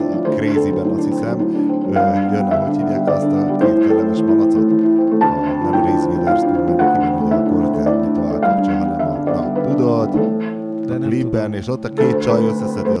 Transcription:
Already playing: D2 A2 F3 D4 D5 E5 F5
0.00 C4
0.13 F3
0.25 D2 C5
0.41 D4
0.55 C4 A4
0.71 F#3
0.85 A2
0.98 D4
1.11 C4
1.25 F#3
1.40 A2
1.55 D4
1.69 C4
1.84 F#3
1.96 G2 F5
2.10 D4
2.25 B3
2.40 G3
2.51 D3 E5
2.66 D4
2.81 B3
2.94 G3
3.07 D3 D5
3.22 D4
3.36 B3
3.49 G3
3.61 A2 C5
3.75 E4
3.89 C4 A4
4.02 A3
4.16 E3
4.28 E4
4.42 C4
4.56 A3
4.70 E3
4.83 E4
4.98 C4
5.11 A3
5.21 D2 A5
5.36 D4
5.48 C4
5.61 F3
5.73 A2 G5
5.87 D4
6.02 C4
6.16 F3
6.27 A2 F5
6.42 D4
6.55 C4
6.68 F3
6.79 D2 F#5
6.94 D4
7.07 C4
7.20 A3
7.31 A2 E5
7.46 D4
7.61 C4
7.74 A3
7.86 A2 D5
8.03 D4
8.17 C4
8.30 A3
8.43 G2 F5
8.57 D4
8.71 B3
8.85 G3
8.99 D3 E5
9.15 D4
9.27 B3 D5
9.42 G3
9.56 D3 B4
9.70 D4
9.87 B3
10.02 G3
10.14 A2 E3 A3 C4 A4
11.98 D2 A4
12.13 C5
12.28 A3 B4
12.59 C4
12.85 A3 C5

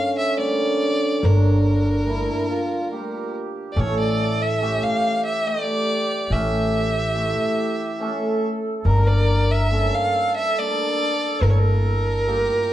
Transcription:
Already playing: D3 G3 C#4 F5
0.18 E5
0.37 D3 G3 A#3 D5
1.21 G1 G3 A#3 D4 A#4 C#5
2.06 G3 A#3 D4 E4
2.49 F4
2.91 G3 A#3 F4 G4
3.72 E3 A3 D5
3.76 A1 C#4 A4 C#5
3.99 D5
4.42 E5
4.61 E3 A3 C#4 G4
4.83 F5
5.25 E5
5.45 E3 A3 E4 D5
6.30 A1 E3 A3 C#4 E5
7.15 E3 A3 E4
8.00 E3 A3 C#4 A4
8.78 A4
8.85 G1 G3 A#3 D4 A#4
9.07 D5
9.51 E5
9.70 G3 A#3 C#4 A4
9.95 F5
10.36 E5
10.57 G3 A#3 D4 D5
11.41 G1 G3 A#3 E4 A#4
11.50 C#5
11.58 A#4
12.28 G3 A#3 F4 G4

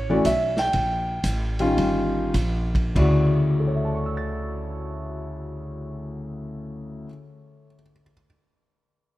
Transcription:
Already playing: A1 C#5
0.10 E3 A3 C#4 F#4 D5
0.25 B1 E5, kick, hi-hat pedal, ride
0.57 G5, snare
0.73 A#1, kick, ride
1.24 A1, kick, hi-hat pedal, ride
1.59 D#3 G3 C#4 F4, ride
1.77 G1, kick, ride
2.34 A#1, kick, hi-hat pedal, ride
2.75 kick, ride
2.95 D2 C#3 E4 F#4 D5, kick, crash
3.60 A4
3.67 C#5
3.75 E5
3.85 A5
3.95 C#6
4.06 E6
4.17 A6

